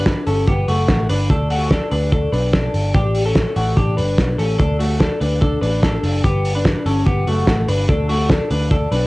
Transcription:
0.00 0.14 G1 medium
0.00 0.25 D4 medium
0.00 0.25 B4 medium
0.06 kick loud
0.06 snare medium
0.06 closed hi-hat medium
0.27 0.45 G1 medium
0.27 0.48 C#4 soft
0.27 0.47 A4 medium
0.27 open hi-hat medium
0.47 0.65 G1 medium
0.47 0.69 B3 medium
0.47 0.68 G4 medium
0.47 kick medium
0.47 closed hi-hat medium
0.68 0.86 F#1 medium
0.68 1.07 A3 soft
0.68 1.07 F#4 medium
0.68 open hi-hat medium
0.88 1.06 A1 medium
0.88 kick loud
0.88 snare loud
0.88 closed hi-hat medium
1.09 1.27 G1 medium
1.09 1.30 D4 medium
1.09 1.30 B4 medium
1.09 open hi-hat medium
1.30 1.79 D2 medium
1.30 1.51 D4 medium
1.30 1.50 A4 medium
1.30 kick loud
1.30 closed hi-hat medium
1.50 1.72 A3 medium
1.50 1.71 F#4 medium
1.50 open hi-hat medium
1.71 1.91 D4 medium
1.71 1.91 A4 medium
1.71 kick medium
1.71 snare medium
1.71 closed hi-hat medium
1.91 2.27 D2 medium
1.91 2.12 D4 soft
1.91 2.12 B4 medium
1.91 open hi-hat medium
2.12 2.32 D4 medium
2.12 2.32 A4 medium
2.12 kick medium
2.12 closed hi-hat medium
2.33 2.68 B1 medium
2.33 2.53 D4 medium
2.33 2.53 B4 medium
2.33 open hi-hat medium
2.53 2.92 D4 medium
2.53 2.92 A4 medium
2.53 kick loud
2.53 snare loud
2.53 closed hi-hat medium
2.74 2.92 G1 medium
2.74 open hi-hat medium
2.94 3.44 A1 loud
2.94 3.24 D4 medium
2.94 3.24 G4 medium
2.94 kick loud
2.94 closed hi-hat medium
3.15 open hi-hat medium
3.26 3.55 C#4 medium
3.26 3.55 A4 medium
3.35 kick loud
3.35 snare loud
3.35 closed hi-hat medium
3.56 3.74 A1 medium
3.56 3.77 A3 soft
3.56 3.76 F#4 medium
3.56 open hi-hat medium
3.77 3.99 A1 medium
3.77 3.97 D4 medium
3.77 3.97 G4 medium
3.77 kick medium
3.77 closed hi-hat medium
3.97 4.15 G1 medium
3.97 4.37 D4 soft
3.97 4.36 B4 medium
3.97 open hi-hat medium
4.18 4.36 B1 medium
4.18 kick loud
4.18 snare medium
4.18 closed hi-hat medium
4.39 4.56 A1 medium
4.39 4.59 C#4 medium
4.39 4.57 A4 medium
4.39 open hi-hat medium
4.59 5.08 D2 medium
4.59 4.80 D4 medium
4.59 4.79 A4 medium
4.59 kick loud
4.59 closed hi-hat medium
4.79 5.01 A3 medium
4.79 4.99 F#4 medium
4.79 open hi-hat medium
5.00 5.20 D4 medium
5.00 5.20 A4 medium
5.00 kick loud
5.00 snare loud
5.00 closed hi-hat medium
5.20 5.56 D2 medium
5.20 5.41 D4 soft
5.20 5.41 B4 medium
5.20 open hi-hat medium
5.41 5.61 D4 medium
5.41 5.61 A4 medium
5.41 kick medium
5.41 closed hi-hat medium
5.61 5.97 A1 medium
5.61 5.82 D4 medium
5.61 5.82 B4 medium
5.61 open hi-hat medium
5.83 6.22 D4 medium
5.83 6.22 A4 medium
5.83 kick loud
5.83 snare medium
5.83 closed hi-hat medium
6.03 6.21 F#1 medium
6.03 open hi-hat medium
6.24 6.73 G1 medium
6.24 6.54 B3 medium
6.24 6.53 G4 medium
6.24 kick loud
6.24 closed hi-hat medium
6.45 open hi-hat medium
6.55 6.85 D4 medium
6.55 6.84 B4 medium
6.65 kick loud
6.65 snare loud
6.65 closed hi-hat medium
6.86 7.03 G1 medium
6.86 7.07 C#4 medium
6.86 7.06 A4 medium
6.86 open hi-hat medium
7.06 7.24 G1 medium
7.06 7.27 B3 medium
7.06 7.27 G4 medium
7.06 kick loud
7.06 closed hi-hat medium
7.27 7.45 F#1 medium
7.27 7.66 A3 medium
7.27 7.66 F#4 medium
7.27 open hi-hat medium
7.47 7.65 A1 medium
7.47 kick loud
7.47 snare loud
7.47 closed hi-hat medium
7.68 7.86 G1 medium
7.68 7.88 D4 medium
7.68 7.88 B4 medium
7.68 open hi-hat medium
7.89 8.38 D2 medium
7.89 8.10 D4 medium
7.89 8.09 A4 medium
7.89 kick loud
7.89 closed hi-hat medium
8.09 8.30 A3 medium
8.09 8.30 F#4 medium
8.09 open hi-hat medium
8.30 8.50 D4 medium
8.30 8.50 A4 medium
8.30 kick loud
8.30 snare loud
8.30 closed hi-hat medium
8.51 8.86 D2 medium
8.51 8.71 D4 soft
8.51 8.71 B4 medium
8.51 open hi-hat medium
8.71 8.91 D4 medium
8.71 8.91 A4 medium
8.71 kick medium
8.71 closed hi-hat medium
8.92 9.06 B1 medium
8.92 9.06 D4 medium
8.92 9.06 B4 medium
8.92 open hi-hat medium

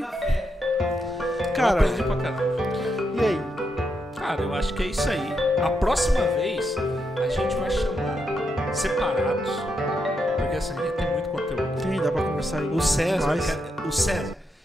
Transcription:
0.13 0.20 E5 medium
0.22 0.62 D5 medium
0.62 1.22 C5 medium
0.80 1.38 F3 medium
0.80 2.31 F4 medium
0.80 calabash thump medium
0.80 calabash click soft
0.99 calabash click soft
1.20 1.41 B4 medium
1.20 2.31 D5 medium
1.20 calabash click medium
1.30 calabash click soft
1.39 2.04 F3 medium
1.39 1.80 C5 medium
1.39 calabash thump medium
1.79 2.00 A4 medium
1.79 calabash click medium
1.99 3.23 C3 medium
1.99 2.40 G4 medium
1.99 calabash thump medium
2.19 3.51 A4 medium
2.28 calabash click soft
2.38 2.58 B4 medium
2.38 calabash click medium
2.58 3.23 G3 medium
2.58 4.00 G4 medium
2.58 2.71 A4 medium
2.58 calabash thump medium
2.72 2.83 A4 medium
2.79 3.64 C4 medium
2.85 2.99 A4 medium
2.99 3.19 G4 medium
2.99 calabash click medium
3.18 3.77 D3 medium
3.18 4.86 D4 medium
3.18 3.59 F4 medium
3.18 calabash thump medium
3.18 calabash click soft
3.38 calabash click soft
3.57 3.78 G4 medium
3.57 4.81 B4 medium
3.57 calabash click medium
3.68 calabash click soft
3.77 4.43 D3 medium
3.77 4.33 F4 medium
3.77 calabash thump medium
4.17 5.49 A4 medium
4.17 calabash click medium
4.38 5.63 G2 medium
4.38 calabash thump medium
4.58 5.63 E5 medium
4.68 calabash click soft
4.78 calabash click medium
4.97 5.63 D3 medium
4.97 5.97 D5 medium
4.97 5.29 D5 medium
4.97 calabash thump medium
5.18 6.59 G4 medium
5.31 5.38 D5 medium
5.38 6.00 C5 loud
5.38 calabash click soft
5.57 6.16 F3 medium
5.57 7.09 F4 medium
5.57 calabash thump medium
5.57 calabash click soft
5.78 calabash click soft
5.98 6.16 B4 medium
5.98 7.08 D5 medium
5.98 calabash click medium
6.08 calabash click soft
6.15 6.82 F3 medium
6.15 6.54 C5 loud
6.15 calabash thump medium
6.58 6.76 A4 medium
6.58 7.76 C5 medium
6.77 8.02 C3 medium
6.77 7.18 G4 medium
6.77 calabash thump medium
6.97 8.29 A4 medium
7.08 calabash click soft
7.17 7.30 B4 medium
7.17 calabash click medium
7.29 7.37 D5 medium
7.36 8.02 G3 medium
7.36 8.79 G4 medium
7.36 7.68 C5 medium
7.36 calabash thump medium
7.57 9.03 C4 medium
7.67 7.77 B4 medium
7.77 8.29 A4 medium
7.77 calabash click medium
7.96 8.56 D3 medium
7.96 calabash thump medium
8.07 8.26 G5 medium
8.17 8.37 F5 medium
8.27 8.37 G4 medium
8.27 9.20 G5 medium
8.37 8.90 A4 medium
8.37 9.37 F5 medium
8.37 calabash click medium
8.48 9.51 E5 medium
8.57 9.22 D3 medium
8.57 8.77 D5 medium
8.57 calabash thump medium
8.67 8.87 C5 medium
8.67 calabash click soft
8.78 9.88 D5 medium
8.78 calabash click soft
8.87 8.98 B4 medium
8.87 9.17 C5 medium
8.97 9.23 B4 medium
8.97 9.19 C5 medium
8.97 calabash click medium
9.07 9.37 A4 medium
9.17 10.42 G2 medium
9.17 9.80 B4 medium
9.17 10.36 C5 medium
9.17 calabash thump medium
9.17 calabash click soft
9.27 10.50 B4 medium
9.38 9.77 A4 medium
9.38 calabash click soft
9.48 9.67 G4 medium
9.57 9.97 F4 medium
9.57 calabash click medium
9.67 9.87 G4 medium
9.67 calabash click soft
9.77 10.42 D3 medium
9.77 11.10 A4 medium
9.77 9.91 D5 medium
9.77 calabash thump soft
9.88 10.07 G4 medium
9.92 10.04 D5 medium
9.97 10.17 F4 medium
9.97 calabash click soft
10.05 11.49 G4 medium
10.05 10.18 D5 loud
10.18 10.38 F4 medium
10.18 10.80 C5 medium
10.18 calabash click soft
10.28 11.04 E4 medium
10.37 10.97 F3 medium
10.37 11.90 F4 medium
10.37 calabash thump medium
10.37 calabash click soft
10.58 calabash click soft
10.77 10.87 B4 medium
10.77 11.89 D5 medium
10.77 calabash click medium
10.88 calabash click soft
10.98 11.63 F3 medium
10.98 11.39 C5 medium
10.98 calabash thump medium
11.37 11.56 A4 medium
11.37 12.56 C5 medium
11.37 calabash click medium
11.58 12.83 C3 medium
11.58 11.99 G4 medium
11.58 calabash thump medium
11.78 13.09 A4 medium
11.88 calabash click soft
11.98 12.17 B4 medium
11.98 calabash click medium
12.17 12.83 G3 medium
12.17 13.59 G4 medium
12.17 12.59 A4 medium
12.17 calabash thump medium
12.39 13.24 C4 medium
12.58 12.79 G4 medium
12.58 calabash click medium
12.78 13.37 D3 medium
12.78 14.33 D4 medium
12.78 13.15 F4 medium
12.78 calabash thump medium
12.78 calabash click soft
12.98 calabash click soft
13.18 13.37 G4 medium
13.18 14.33 B4 medium
13.18 calabash click medium
13.28 calabash click soft
13.38 14.03 D3 medium
13.38 13.95 F4 medium
13.38 calabash thump medium
13.78 14.33 A4 medium
13.78 calabash click medium
13.98 14.33 G2 medium
13.98 calabash thump medium
14.18 14.33 E5 medium
14.29 calabash click soft

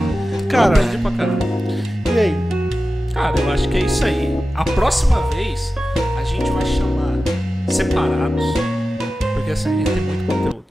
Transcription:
0.00 0.12 A#4 medium
0.10 0.73 G2 medium
0.10 0.73 G4 medium
0.10 kick soft
0.32 snare soft
0.54 0.73 D#3 medium
0.54 0.74 A#3 medium
0.54 0.74 C#4 medium
0.54 0.74 G4 medium
0.54 snare soft
0.75 1.38 A#2 medium
0.75 kick soft
0.75 hi-hat pedal medium
0.75 ride medium
1.21 1.39 F#3 medium
1.21 1.39 C4 medium
1.21 1.39 F4 medium
1.40 2.03 G#2 medium
1.40 1.80 C4 soft
1.40 1.80 D#4 soft
1.40 1.80 F4 soft
1.40 1.80 F#4 soft
1.40 1.80 A#4 medium
1.40 kick soft
1.40 ride medium
1.85 ride soft
2.05 2.68 F2 medium
2.05 2.50 G#4 medium
2.05 kick soft
2.05 snare medium
2.05 hi-hat pedal soft
2.05 ride medium
2.51 3.11 F#4 medium
2.51 ride soft
2.71 3.33 A#1 medium
2.71 kick soft
2.71 ride soft
3.16 3.35 A#4 medium
3.34 3.98 C2 medium
3.34 4.00 C4 medium
3.34 3.99 D#4 medium
3.34 4.00 F4 medium
3.34 4.00 F#4 medium
3.34 3.80 G#4 medium
3.34 4.00 A#4 medium
3.34 kick soft
3.34 snare medium
3.34 hi-hat pedal medium
3.34 ride medium
3.81 4.42 G#4 medium
3.81 ride soft
3.99 4.64 C#2 medium
3.99 4.40 B3 medium
3.99 4.40 C#4 soft
3.99 4.40 D#4 medium
3.99 4.40 E4 soft
3.99 4.40 G#4 medium
3.99 kick soft
3.99 ride medium
4.66 5.29 B1 medium
4.66 5.10 B4 medium
4.66 kick soft
4.66 snare medium
4.66 hi-hat pedal medium
4.66 ride medium
5.10 5.71 A#4 medium
5.10 kick soft
5.10 ride soft
5.31 5.94 F#1 medium
5.31 kick soft
5.31 ride medium
5.77 5.96 C#5 loud
5.96 6.59 A#1 medium
5.96 6.40 A#4 medium
5.96 kick soft
5.96 snare medium
5.96 hi-hat pedal soft
5.96 ride medium
6.38 7.20 B3 medium
6.38 7.21 C#4 medium
6.38 7.21 D#4 medium
6.38 7.21 F#4 medium
6.38 7.01 A#4 medium
6.38 ride soft
6.60 7.24 B1 medium
6.60 kick soft
6.60 ride medium
7.25 7.89 F#2 medium
7.25 kick soft
7.25 snare medium
7.25 hi-hat pedal medium
7.25 ride medium
7.68 8.50 B3 medium
7.68 8.50 C#4 medium
7.68 8.50 D#4 medium
7.68 8.50 F#4 medium
7.68 8.51 A#4 medium
7.68 ride soft
7.90 8.54 D#2 medium
7.90 8.35 F#4 medium
7.90 kick soft
7.90 ride medium
8.37 8.56 A#4 medium
8.55 8.97 A#2 medium
8.55 9.00 C#5 medium
8.55 kick soft
8.55 snare medium
8.55 hi-hat pedal medium
8.55 ride medium
8.99 9.10 A#2 soft
8.99 9.20 B4 medium
8.99 snare soft
8.99 ride soft
9.20 9.84 G#2 medium
9.20 9.64 C5 medium
9.20 kick soft
9.20 ride medium
9.65 9.85 D#4 medium
9.85 10.48 F#2 medium
9.85 10.29 F#4 medium
9.85 kick soft
9.85 snare medium
9.85 hi-hat pedal medium
9.85 ride medium
10.07 snare soft
10.28 10.52 G#3 medium
10.28 10.52 C4 medium
10.28 10.52 D#4 medium
10.28 10.52 F#4 medium
10.28 10.52 A#4 medium
10.28 10.50 A#4 medium
10.28 snare soft
10.28 ride soft

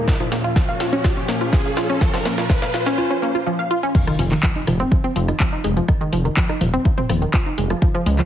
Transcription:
0.00 2.94 A#2 medium
0.00 riser medium
0.08 0.15 F3 medium
0.08 2.95 F3 medium
0.08 2.95 C#4 medium
0.08 kick loud
0.08 snare medium
0.08 closed hi-hat soft
0.20 0.24 F3 loud
0.20 closed hi-hat soft
0.32 0.39 A#3 medium
0.32 snare medium
0.32 open hi-hat loud
0.32 mid tom medium
0.44 0.48 F4 medium
0.44 closed hi-hat soft
0.56 0.67 F3 medium
0.56 kick loud
0.56 snare medium
0.56 closed hi-hat soft
0.69 0.73 F5 medium
0.69 closed hi-hat soft
0.69 mid tom medium
0.80 0.85 F4 medium
0.80 snare medium
0.80 open hi-hat medium
0.93 1.03 C#4 loud
0.93 closed hi-hat soft
1.04 1.12 F4 medium
1.04 kick loud
1.04 snare medium
1.04 closed hi-hat soft
1.04 mid tom loud
1.17 1.21 C#4 medium
1.17 closed hi-hat soft
1.28 1.36 A#3 medium
1.28 snare medium
1.28 open hi-hat loud
1.41 1.45 F4 medium
1.41 closed hi-hat soft
1.41 mid tom loud
1.53 1.63 F3 medium
1.53 kick loud
1.53 snare medium
1.53 closed hi-hat soft
1.65 1.69 F5 medium
1.65 closed hi-hat soft
1.77 1.81 F4 loud
1.77 snare medium
1.77 open hi-hat medium
1.77 mid tom medium
1.89 1.99 C#4 loud
1.89 closed hi-hat soft
2.01 2.08 F3 medium
2.01 kick loud
2.01 snare medium
2.01 closed hi-hat soft
2.14 2.18 F3 loud
2.14 snare medium
2.14 closed hi-hat soft
2.14 mid tom medium
2.25 2.33 A#3 medium
2.25 snare loud
2.25 open hi-hat loud
2.38 2.42 F4 medium
2.38 snare medium
2.38 closed hi-hat soft
2.50 2.60 F3 medium
2.50 kick loud
2.50 snare loud
2.50 closed hi-hat soft
2.50 mid tom medium
2.62 2.66 F5 medium
2.62 snare medium
2.62 closed hi-hat soft
2.74 2.78 F4 medium
2.74 snare loud
2.74 open hi-hat medium
2.86 2.96 C#4 loud
2.86 snare medium
2.86 closed hi-hat soft
2.86 mid tom medium
2.98 3.05 F4 medium
3.11 3.15 C#4 medium
3.22 3.29 A#3 medium
3.35 3.39 F4 medium
3.47 3.57 F3 medium
3.59 3.63 F5 medium
3.71 3.75 F4 loud
3.83 3.93 C#4 loud
3.95 4.02 D#3 medium
3.95 kick loud
3.95 closed hi-hat soft
3.95 crash loud
3.95 impact medium
4.07 4.14 D#3 loud
4.07 cross-stick soft
4.07 closed hi-hat soft
4.19 4.35 F1 loud
4.19 4.23 F3 medium
4.19 open hi-hat loud
4.32 4.38 D#3 medium
4.32 clap soft
4.32 closed hi-hat soft
4.43 4.54 F3 medium
4.43 kick loud
4.43 clap loud
4.43 closed hi-hat soft
4.56 4.62 D#4 medium
4.56 closed hi-hat soft
4.67 4.83 F1 loud
4.67 4.72 F3 medium
4.67 cross-stick medium
4.67 open hi-hat medium
4.67 mid tom medium
4.80 4.90 C4 loud
4.80 closed hi-hat soft
4.92 4.99 F3 medium
4.92 kick loud
4.92 closed hi-hat soft
5.04 5.11 C4 loud
5.04 closed hi-hat soft
5.16 5.31 F1 medium
5.16 5.20 F3 medium
5.16 open hi-hat loud
5.28 5.35 D#3 medium
5.28 cross-stick medium
5.28 closed hi-hat soft
5.40 5.51 F3 medium
5.40 kick loud
5.40 clap loud
5.40 closed hi-hat soft
5.53 5.59 D#4 medium
5.53 closed hi-hat soft
5.64 5.80 F1 medium
5.64 5.71 G#3 medium
5.64 open hi-hat medium
5.77 5.83 F3 medium
5.77 closed hi-hat soft
5.88 5.95 D#3 medium
5.88 kick loud
5.88 cross-stick medium
5.88 closed hi-hat soft
6.01 6.07 D#3 loud
6.01 closed hi-hat soft
6.13 6.28 F1 medium
6.13 6.17 F3 medium
6.13 open hi-hat loud
6.25 6.32 D#3 medium
6.25 closed hi-hat soft
6.37 6.47 F3 medium
6.37 kick loud
6.37 clap loud
6.37 closed hi-hat soft
6.49 6.56 D#4 medium
6.49 cross-stick medium
6.49 closed hi-hat soft
6.61 6.77 D#1 medium
6.61 6.65 F3 medium
6.61 open hi-hat loud
6.61 mid tom medium
6.73 6.83 C4 loud
6.73 closed hi-hat soft
6.85 6.92 F3 medium
6.85 kick loud
6.85 closed hi-hat soft
6.98 7.04 C4 loud
6.98 closed hi-hat soft
6.98 mid tom medium
7.09 7.25 D#1 medium
7.09 7.14 F3 medium
7.09 cross-stick medium
7.09 open hi-hat loud
7.22 7.28 D#3 medium
7.22 closed hi-hat soft
7.33 7.44 F3 medium
7.33 kick loud
7.33 clap loud
7.33 closed hi-hat soft
7.46 7.53 D#4 medium
7.46 closed hi-hat soft
7.58 7.73 F1 medium
7.58 7.65 G#3 medium
7.58 open hi-hat loud
7.70 7.77 F3 medium
7.70 cross-stick medium
7.70 closed hi-hat soft
7.82 7.89 F3 medium
7.82 kick loud
7.82 closed hi-hat soft
7.95 8.01 F3 loud
7.95 closed hi-hat soft
8.06 8.22 C#2 loud
8.06 8.10 G#3 medium
8.06 open hi-hat loud
8.19 8.25 F3 medium
8.19 clap soft
8.19 closed hi-hat soft

